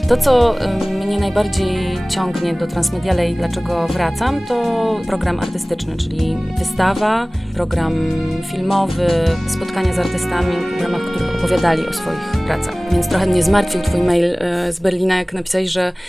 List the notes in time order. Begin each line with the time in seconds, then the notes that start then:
Already playing: D#4
0.03 F1 D#3 G3 A3 C4 F4 G4 G5, kick, closed hi-hat
0.23 closed hi-hat
0.41 kick, closed hi-hat
0.60 A1, closed hi-hat
0.80 snare, closed hi-hat
0.99 muted fingered electric bass stroke
1.18 F1, kick, closed hi-hat
1.37 closed hi-hat
1.56 D#3 G3 A3 C4 F4 D5, kick, closed hi-hat
1.75 A4 C5
1.95 F4 A4, closed hi-hat
2.16 closed hi-hat
2.33 D#3 G3 A3 C4 D#4 F4 G4, snare, closed hi-hat
2.53 D4 F4
2.71 B1 C4 C5, open hi-hat
2.83 D4 D5
2.92 D#4 D#5, closed hi-hat
3.01 F4 F5
3.10 A#1 F3 G#3 A#3 C#4 F4 G#4 G#5, kick, closed hi-hat
3.31 closed hi-hat
3.50 closed hi-hat
3.69 closed hi-hat
3.88 C#2, snare, closed hi-hat
4.26 G#2, kick, closed hi-hat
4.45 snare, closed hi-hat
4.63 F3 G#3 A#3 C#4 F4, closed hi-hat
5.03 muted fingered electric bass stroke, closed hi-hat
5.23 G#1, kick, closed hi-hat
5.40 F3 G#3 A#3 C#4 F4, snare, closed hi-hat
5.61 snare, closed hi-hat
5.81 A1, open hi-hat
6.00 kick, closed hi-hat
6.18 G#1 D#3 G#3 A#3 B3 F#4 F#5, kick, closed hi-hat
6.22 F4
6.29 F#4
6.56 kick, closed hi-hat
6.76 B1, closed hi-hat
6.95 snare, closed hi-hat
7.16 muted fingered electric bass stroke
7.33 G#1, kick, closed hi-hat
7.52 closed hi-hat
7.71 G1 D3 G3 B3 F4 F5, kick, closed hi-hat
7.76 C#4 F4
7.91 closed hi-hat
8.10 closed hi-hat
8.31 closed hi-hat
8.49 D3 G3 B3 C#4 G4
8.70 snare
8.88 G1, snare
9.07 snare
9.26 F#1 F#3 G#3 A#3 C#4 F#4 A#4 F#5, kick, crash
9.31 F#4
9.46 closed hi-hat
9.65 closed hi-hat
9.83 A#1, kick, closed hi-hat
10.03 snare, closed hi-hat
10.22 D#4 F#4, closed hi-hat
10.41 F4 G#4, kick, closed hi-hat
10.60 F#4 A#4, closed hi-hat
10.79 F#3 G#3 A#3 C#4 A#4, closed hi-hat
10.83 F#4
10.90 G#4
10.99 A#4 C#5
11.18 A#1 A#4, closed hi-hat
11.39 closed hi-hat
11.57 snare, closed hi-hat
11.76 snare
11.96 G#4, open hi-hat
12.15 closed hi-hat
12.32 F1 F3 G3 A3 C4 D#4 A4 C5 G5, kick, closed hi-hat
12.36 F4
12.53 closed hi-hat
12.71 F4, closed hi-hat
12.90 G1, kick, closed hi-hat
13.10 D#4, snare, closed hi-hat
13.48 kick, closed hi-hat
13.66 snare, closed hi-hat
13.85 A1 G3 A3 C4, kick, closed hi-hat
13.90 D#4 F4
14.06 closed hi-hat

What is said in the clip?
To, co mnie najbardziej ciągnie do Transmediale i dlaczego wracam, to program artystyczny, czyli wystawa, program filmowy, spotkania z artystami, w ramach których opowiadali o swoich pracach. Więc trochę mnie zmartwił twój mail e, z Berlina, jak napisałeś, że